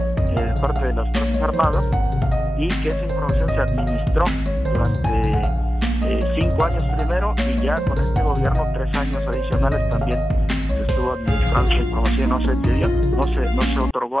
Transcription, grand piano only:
0, 0, Header, 1, 2, 480
1, 0, Start_track
1, 0, Key_signature, -5, "minor"
1, 0, Tempo, 389610
1, 452, Time_signature, 4, 2, 24, 8
1, 17135, End_track
2, 0, Start_track
2, 0, Title_t, "Grand piano"
2, 0, Program_c, 0, 0
2, 0, Note_on_c, 0, 73, 92
2, 188, Note_off_c, 0, 73, 0
2, 214, Note_on_c, 0, 75, 76
2, 429, Note_off_c, 0, 75, 0
2, 453, Note_on_c, 0, 77, 109
2, 791, Note_off_c, 0, 77, 0
2, 810, Note_on_c, 0, 78, 83
2, 919, Note_off_c, 0, 78, 0
2, 932, Note_on_c, 0, 77, 84
2, 1383, Note_off_c, 0, 77, 0
2, 1412, Note_on_c, 0, 73, 86
2, 1627, Note_off_c, 0, 73, 0
2, 1652, Note_on_c, 0, 73, 81
2, 1867, Note_off_c, 0, 73, 0
2, 1888, Note_on_c, 0, 72, 79
2, 2105, Note_off_c, 0, 72, 0
2, 2133, Note_on_c, 0, 70, 81
2, 2348, Note_off_c, 0, 70, 0
2, 2372, Note_on_c, 0, 78, 107
2, 2711, Note_off_c, 0, 78, 0
2, 2733, Note_on_c, 0, 77, 76
2, 2841, Note_off_c, 0, 77, 0
2, 2851, Note_on_c, 0, 75, 90
2, 3303, Note_off_c, 0, 75, 0
2, 3572, Note_on_c, 0, 73, 80
2, 3787, Note_off_c, 0, 73, 0
2, 3812, Note_on_c, 0, 72, 75
2, 4028, Note_off_c, 0, 72, 0
2, 4054, Note_on_c, 0, 73, 83
2, 4268, Note_off_c, 0, 73, 0
2, 4288, Note_on_c, 0, 75, 103
2, 4629, Note_off_c, 0, 75, 0
2, 4654, Note_on_c, 0, 77, 79
2, 4761, Note_off_c, 0, 77, 0
2, 4770, Note_on_c, 0, 75, 87
2, 5448, Note_off_c, 0, 75, 0
2, 5492, Note_on_c, 0, 73, 77
2, 5707, Note_off_c, 0, 73, 0
2, 5732, Note_on_c, 0, 72, 91
2, 6184, Note_off_c, 0, 72, 0
2, 6213, Note_on_c, 0, 80, 106
2, 6551, Note_off_c, 0, 80, 0
2, 6573, Note_on_c, 0, 78, 79
2, 6680, Note_off_c, 0, 78, 0
2, 6693, Note_on_c, 0, 77, 79
2, 7144, Note_off_c, 0, 77, 0
2, 7412, Note_on_c, 0, 75, 85
2, 7627, Note_off_c, 0, 75, 0
2, 7654, Note_on_c, 0, 73, 91
2, 7869, Note_off_c, 0, 73, 0
2, 7895, Note_on_c, 0, 75, 80
2, 8109, Note_off_c, 0, 75, 0
2, 8133, Note_on_c, 0, 77, 113
2, 8471, Note_off_c, 0, 77, 0
2, 8490, Note_on_c, 0, 78, 80
2, 8599, Note_off_c, 0, 78, 0
2, 8612, Note_on_c, 0, 77, 84
2, 9063, Note_off_c, 0, 77, 0
2, 9092, Note_on_c, 0, 73, 88
2, 9307, Note_off_c, 0, 73, 0
2, 9332, Note_on_c, 0, 73, 80
2, 9548, Note_off_c, 0, 73, 0
2, 9569, Note_on_c, 0, 72, 82
2, 9786, Note_off_c, 0, 72, 0
2, 9813, Note_on_c, 0, 70, 82
2, 10028, Note_off_c, 0, 70, 0
2, 10052, Note_on_c, 0, 78, 110
2, 10391, Note_off_c, 0, 78, 0
2, 10414, Note_on_c, 0, 77, 77
2, 10521, Note_off_c, 0, 77, 0
2, 10533, Note_on_c, 0, 75, 89
2, 10984, Note_off_c, 0, 75, 0
2, 11253, Note_on_c, 0, 73, 83
2, 11468, Note_off_c, 0, 73, 0
2, 11493, Note_on_c, 0, 72, 75
2, 11708, Note_off_c, 0, 72, 0
2, 11733, Note_on_c, 0, 73, 84
2, 11948, Note_off_c, 0, 73, 0
2, 11970, Note_on_c, 0, 75, 102
2, 12309, Note_off_c, 0, 75, 0
2, 12336, Note_on_c, 0, 77, 83
2, 12442, Note_off_c, 0, 77, 0
2, 12451, Note_on_c, 0, 75, 89
2, 13129, Note_off_c, 0, 75, 0
2, 13171, Note_on_c, 0, 73, 79
2, 13387, Note_off_c, 0, 73, 0
2, 13412, Note_on_c, 0, 72, 94
2, 13863, Note_off_c, 0, 72, 0
2, 13893, Note_on_c, 0, 68, 107
2, 14231, Note_off_c, 0, 68, 0
2, 14253, Note_on_c, 0, 66, 84
2, 14360, Note_off_c, 0, 66, 0
2, 14373, Note_on_c, 0, 65, 79
2, 14824, Note_off_c, 0, 65, 0
2, 15091, Note_on_c, 0, 63, 85
2, 15307, Note_off_c, 0, 63, 0
2, 15333, Note_on_c, 0, 61, 92
2, 15548, Note_off_c, 0, 61, 0
2, 15575, Note_on_c, 0, 63, 83
2, 15789, Note_off_c, 0, 63, 0
2, 15813, Note_on_c, 0, 65, 115
2, 16152, Note_off_c, 0, 65, 0
2, 16171, Note_on_c, 0, 66, 81
2, 16279, Note_off_c, 0, 66, 0
2, 16293, Note_on_c, 0, 65, 84
2, 16744, Note_off_c, 0, 65, 0
2, 16773, Note_on_c, 0, 61, 89
2, 16988, Note_off_c, 0, 61, 0
2, 17013, Note_on_c, 0, 61, 84
2, 17135, Note_off_c, 0, 61, 0
2, 17135, End_track
0, 0, End_of_file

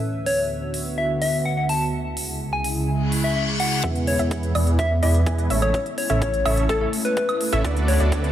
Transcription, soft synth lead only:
0, 0, Header, 1, 2, 480
1, 0, Start_track
1, 0, Tempo, 476190
1, 26, Time_signature, 4, 2, 24, 8
1, 8377, End_track
2, 0, Start_track
2, 0, Title_t, "Soft synth lead"
2, 0, Program_c, 0, 80
2, 266, Note_on_c, 0, 73, 89
2, 409, Note_off_c, 0, 73, 0
2, 985, Note_on_c, 0, 76, 87
2, 1129, Note_off_c, 0, 76, 0
2, 1225, Note_on_c, 0, 76, 91
2, 1369, Note_off_c, 0, 76, 0
2, 1466, Note_on_c, 0, 78, 89
2, 1543, Note_off_c, 0, 78, 0
2, 1586, Note_on_c, 0, 78, 74
2, 1663, Note_off_c, 0, 78, 0
2, 1707, Note_on_c, 0, 81, 90
2, 1850, Note_off_c, 0, 81, 0
2, 2547, Note_on_c, 0, 80, 94
2, 2690, Note_off_c, 0, 80, 0
2, 3267, Note_on_c, 0, 76, 86
2, 3343, Note_off_c, 0, 76, 0
2, 3386, Note_on_c, 0, 76, 70
2, 3463, Note_off_c, 0, 76, 0
2, 3627, Note_on_c, 0, 78, 91
2, 3867, Note_off_c, 0, 78, 0
2, 4108, Note_on_c, 0, 73, 86
2, 4250, Note_off_c, 0, 73, 0
2, 4828, Note_on_c, 0, 76, 89
2, 4970, Note_off_c, 0, 76, 0
2, 5067, Note_on_c, 0, 76, 91
2, 5210, Note_off_c, 0, 76, 0
2, 5667, Note_on_c, 0, 73, 89
2, 5810, Note_off_c, 0, 73, 0
2, 6026, Note_on_c, 0, 73, 97
2, 6698, Note_off_c, 0, 73, 0
2, 6745, Note_on_c, 0, 69, 86
2, 6822, Note_off_c, 0, 69, 0
2, 6866, Note_on_c, 0, 69, 78
2, 6943, Note_off_c, 0, 69, 0
2, 7105, Note_on_c, 0, 71, 94
2, 7586, Note_off_c, 0, 71, 0
2, 7944, Note_on_c, 0, 73, 84
2, 8088, Note_off_c, 0, 73, 0
2, 8377, End_track
0, 0, End_of_file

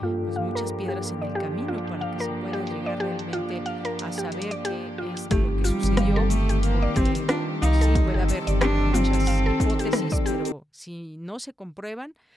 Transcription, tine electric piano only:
0, 0, Header, 1, 2, 480
1, 0, Start_track
1, 0, Tempo, 659341
1, 26, Time_signature, 4, 2, 24, 8
1, 7659, End_track
2, 0, Start_track
2, 0, Title_t, "Tine electric piano"
2, 0, Program_c, 0, 4
2, 0, Control_c, 0, 64, 127
2, 11, Note_on_c, 0, 43, 65
2, 22, Note_on_c, 0, 58, 59
2, 29, Note_on_c, 0, 65, 63
2, 36, Control_c, 0, 64, 0
2, 41, Note_on_c, 0, 69, 72
2, 160, Control_c, 0, 64, 127
2, 3834, Note_off_c, 0, 43, 0
2, 3840, Note_off_c, 0, 58, 0
2, 3844, Note_off_c, 0, 65, 0
2, 3849, Note_off_c, 0, 69, 0
2, 3859, Note_on_c, 0, 60, 76
2, 3865, Note_on_c, 0, 63, 69
2, 3873, Note_on_c, 0, 67, 81
2, 3876, Control_c, 0, 64, 0
2, 3991, Control_c, 0, 64, 127
2, 4208, Note_off_c, 0, 60, 0
2, 4211, Note_off_c, 0, 63, 0
2, 4215, Note_off_c, 0, 67, 0
2, 4231, Note_on_c, 0, 60, 72
2, 4246, Note_on_c, 0, 51, 70
2, 4260, Note_on_c, 0, 67, 82
2, 5755, Note_off_c, 0, 60, 0
2, 5762, Note_off_c, 0, 51, 0
2, 5769, Note_off_c, 0, 67, 0
2, 5779, Note_on_c, 0, 60, 70
2, 5786, Note_on_c, 0, 63, 62
2, 5794, Note_on_c, 0, 67, 80
2, 6128, Note_off_c, 0, 60, 0
2, 6132, Note_off_c, 0, 63, 0
2, 6136, Note_off_c, 0, 67, 0
2, 6156, Note_on_c, 0, 60, 70
2, 6170, Note_on_c, 0, 51, 68
2, 6183, Note_on_c, 0, 67, 80
2, 6961, Note_off_c, 0, 60, 0
2, 6968, Note_off_c, 0, 51, 0
2, 6975, Note_off_c, 0, 67, 0
2, 6984, Note_on_c, 0, 60, 104
2, 6991, Note_on_c, 0, 63, 105
2, 6998, Note_on_c, 0, 69, 120
2, 7441, Note_off_c, 0, 60, 0
2, 7444, Note_off_c, 0, 63, 0
2, 7448, Note_off_c, 0, 69, 0
2, 7463, Note_on_c, 0, 60, 84
2, 7471, Note_on_c, 0, 63, 74
2, 7478, Note_on_c, 0, 67, 97
2, 7659, Note_off_c, 0, 60, 0
2, 7659, Note_off_c, 0, 63, 0
2, 7659, Note_off_c, 0, 67, 0
2, 7659, End_track
0, 0, End_of_file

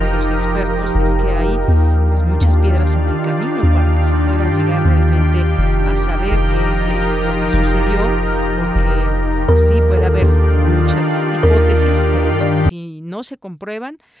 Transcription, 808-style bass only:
0, 0, Header, 1, 2, 480
1, 0, Start_track
1, 0, Key_signature, -3, "major"
1, 0, Tempo, 487805
1, 1652, Time_signature, 4, 2, 24, 8
1, 12491, End_track
2, 0, Start_track
2, 0, Title_t, "808-style bass"
2, 0, Program_c, 0, 38
2, 0, Note_on_c, 0, 29, 107
2, 893, Note_off_c, 0, 29, 0
2, 933, Note_on_c, 0, 29, 109
2, 1624, Note_off_c, 0, 29, 0
2, 1653, Note_on_c, 0, 39, 112
2, 2344, Note_off_c, 0, 39, 0
2, 2373, Note_on_c, 0, 39, 98
2, 3064, Note_off_c, 0, 39, 0
2, 3573, Note_on_c, 0, 39, 105
2, 4413, Note_on_c, 0, 43, 98
2, 4427, Note_off_c, 0, 39, 0
2, 4754, Note_off_c, 0, 43, 0
2, 4772, Note_on_c, 0, 39, 107
2, 5463, Note_off_c, 0, 39, 0
2, 5492, Note_on_c, 0, 29, 115
2, 6183, Note_off_c, 0, 29, 0
2, 6212, Note_on_c, 0, 29, 100
2, 7373, Note_off_c, 0, 29, 0
2, 7412, Note_on_c, 0, 29, 108
2, 8573, Note_off_c, 0, 29, 0
2, 8612, Note_on_c, 0, 29, 106
2, 9303, Note_off_c, 0, 29, 0
2, 9332, Note_on_c, 0, 39, 111
2, 10023, Note_off_c, 0, 39, 0
2, 10052, Note_on_c, 0, 39, 100
2, 10744, Note_off_c, 0, 39, 0
2, 11253, Note_on_c, 0, 39, 102
2, 12093, Note_on_c, 0, 43, 96
2, 12108, Note_off_c, 0, 39, 0
2, 12435, Note_off_c, 0, 43, 0
2, 12453, Note_on_c, 0, 39, 105
2, 12491, Note_off_c, 0, 39, 0
2, 12491, End_track
0, 0, End_of_file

